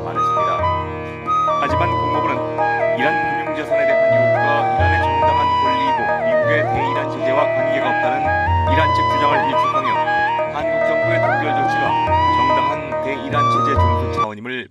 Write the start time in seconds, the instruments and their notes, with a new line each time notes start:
Already playing: tanpura D#2 A#2 D#3
0.02 tanpura D#3
0.15 bansuri D#6, tabla te
0.37 bansuri D6, tabla na
0.59 bansuri B5, tabla na, tabla ge
0.63 tanpura D#3
1.22 tanpura D#2
1.26 bansuri D#6, tabla te
1.48 bansuri D6, tabla na
1.69 tanpura A#2, bansuri B5, tabla na, tabla ge
1.92 tabla te
2.14 tabla na
2.30 tanpura D#3
2.36 tabla na
2.58 bansuri G#5, tabla na
2.80 bansuri E5, tabla na
2.87 tanpura D#3
2.98 bansuri G#5, tabla te
3.12 tabla te
3.23 tabla ke
3.35 tabla te
3.47 tanpura D#2, tabla na
3.68 bansuri E5, tabla te
3.90 tabla na
4.08 tanpura A#2
4.12 tabla na
4.35 bansuri G#5, tabla na
4.57 bansuri G5, tabla na
4.67 tanpura D#3
4.79 bansuri G#5, tabla tin, tabla ge
5.01 bansuri A#5, tabla na
5.22 bansuri A#5, tabla na, tabla ge
5.27 tanpura D#3
5.34 bansuri B5
5.44 tabla te
5.66 tabla na
5.84 tanpura D#2, bansuri A#5, tabla na
5.98 bansuri G#5
6.09 tabla na
6.20 bansuri E5
6.32 bansuri D#5, tabla na
6.42 tanpura A#2, bansuri D5
6.54 bansuri D#5, tabla te
6.64 bansuri G5, tabla te
6.75 bansuri A#5, tabla ke
6.86 bansuri B5, tabla te
6.96 tanpura D#3, tabla na
7.17 bansuri E5, tabla te
7.38 tabla na
7.57 tanpura D#3, tabla na
7.81 bansuri G#5, tabla na
8.03 bansuri G5, tabla na
8.15 tanpura D#2
8.25 bansuri G#5, tabla na, tabla ge
8.47 bansuri A#5, tabla ge
8.67 bansuri A#5, tabla na, tabla ge
8.72 tanpura A#2
8.80 bansuri B5
8.89 tabla te
9.10 tabla na
9.30 tanpura D#3, bansuri G#5, tabla na
9.43 bansuri A#5
9.53 bansuri B5, tabla na
9.64 bansuri D6
9.74 bansuri D#6, tabla na
9.83 bansuri B5
9.87 tanpura D#3
9.95 bansuri A#5, tabla na
10.06 bansuri G#5
10.18 tabla ke
10.28 bansuri A#5
10.39 tabla na
10.46 tanpura D#2
10.60 bansuri E5, tabla ke
10.71 tabla te
10.81 tabla na
11.02 tanpura A#2, tabla na
11.23 bansuri G#5, tabla na
11.45 bansuri G5, tabla na
11.58 tanpura D#3
11.65 bansuri G#5, tabla te
11.76 tabla te
11.86 bansuri A#5, tabla ke
11.96 tabla te
12.07 bansuri B5, tabla na, tabla ge
12.15 tanpura D#3
12.28 tabla te
12.50 tabla na
12.71 tanpura D#2, tabla na
12.92 tabla na
13.13 tabla na
13.29 tanpura A#2
13.33 bansuri D6, tabla ke
13.55 bansuri D#6, tabla te
13.76 bansuri B5, tabla na, tabla ge
13.85 tanpura D#3
14.17 bansuri D6, tabla ke